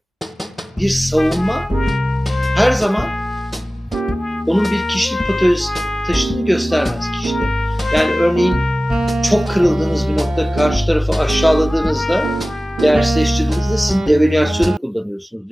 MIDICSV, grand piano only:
0, 0, Header, 1, 2, 480
1, 0, Start_track
1, 0, Key_signature, -4, "minor"
1, 0, Tempo, 554529
1, 659, Time_signature, 4, 2, 24, 8
1, 12785, End_track
2, 0, Start_track
2, 0, Title_t, "Grand piano"
2, 0, Program_c, 0, 0
2, 1471, Note_on_c, 0, 60, 62
2, 1476, Note_on_c, 0, 63, 50
2, 1482, Note_on_c, 0, 68, 65
2, 1483, Note_on_c, 0, 67, 55
2, 1605, Note_off_c, 0, 60, 0
2, 1607, Note_off_c, 0, 63, 0
2, 1611, Note_off_c, 0, 67, 0
2, 1611, Note_off_c, 0, 68, 0
2, 3389, Note_on_c, 0, 58, 60
2, 3392, Note_on_c, 0, 61, 48
2, 3393, Note_on_c, 0, 65, 48
2, 3400, Note_on_c, 0, 67, 68
2, 3524, Note_off_c, 0, 58, 0
2, 3526, Note_off_c, 0, 61, 0
2, 3526, Note_off_c, 0, 65, 0
2, 3530, Note_off_c, 0, 67, 0
2, 5303, Note_on_c, 0, 58, 56
2, 5306, Note_on_c, 0, 60, 57
2, 5311, Note_on_c, 0, 63, 55
2, 5315, Note_on_c, 0, 67, 67
2, 5906, Note_off_c, 0, 58, 0
2, 5907, Note_off_c, 0, 60, 0
2, 5910, Note_off_c, 0, 63, 0
2, 5911, Note_off_c, 0, 67, 0
2, 6259, Note_on_c, 0, 58, 53
2, 6264, Note_on_c, 0, 60, 55
2, 6272, Note_on_c, 0, 63, 48
2, 6273, Note_on_c, 0, 68, 62
2, 6399, Note_off_c, 0, 58, 0
2, 6401, Note_off_c, 0, 60, 0
2, 6405, Note_off_c, 0, 63, 0
2, 6405, Note_off_c, 0, 68, 0
2, 7223, Note_on_c, 0, 58, 57
2, 7226, Note_on_c, 0, 60, 57
2, 7228, Note_on_c, 0, 63, 54
2, 7232, Note_on_c, 0, 66, 65
2, 7360, Note_off_c, 0, 58, 0
2, 7361, Note_off_c, 0, 60, 0
2, 7363, Note_off_c, 0, 63, 0
2, 7365, Note_off_c, 0, 66, 0
2, 9137, Note_on_c, 0, 56, 57
2, 9140, Note_on_c, 0, 60, 48
2, 9145, Note_on_c, 0, 63, 48
2, 9149, Note_on_c, 0, 65, 54
2, 9276, Note_off_c, 0, 56, 0
2, 9278, Note_off_c, 0, 60, 0
2, 9280, Note_off_c, 0, 63, 0
2, 9282, Note_off_c, 0, 65, 0
2, 9770, Note_on_c, 0, 56, 52
2, 9772, Note_on_c, 0, 60, 53
2, 9774, Note_on_c, 0, 63, 45
2, 9780, Note_on_c, 0, 68, 57
2, 10071, Note_off_c, 0, 56, 0
2, 10072, Note_off_c, 0, 60, 0
2, 10073, Note_off_c, 0, 63, 0
2, 10076, Note_off_c, 0, 68, 0
2, 10587, Note_on_c, 0, 58, 65
2, 10593, Note_on_c, 0, 61, 59
2, 10595, Note_on_c, 0, 65, 58
2, 10597, Note_on_c, 0, 69, 72
2, 10720, Note_off_c, 0, 58, 0
2, 10724, Note_off_c, 0, 61, 0
2, 10724, Note_off_c, 0, 65, 0
2, 10725, Note_off_c, 0, 69, 0
2, 11060, Note_on_c, 0, 58, 64
2, 11065, Note_on_c, 0, 60, 64
2, 11065, Note_on_c, 0, 64, 56
2, 11074, Note_on_c, 0, 67, 71
2, 11197, Note_off_c, 0, 58, 0
2, 11199, Note_off_c, 0, 60, 0
2, 11200, Note_off_c, 0, 64, 0
2, 11204, Note_off_c, 0, 67, 0
2, 12785, End_track
0, 0, End_of_file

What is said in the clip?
bir savunma her zaman onun bir kişilik patolojisi taşıdığını göstermez kişide. Yani örneğin çok kırıldığınız bir nokta karşı tarafı aşağıladığınızda değersizleştirdiğinizde siz devalüasyonu kullanıyorsunuz.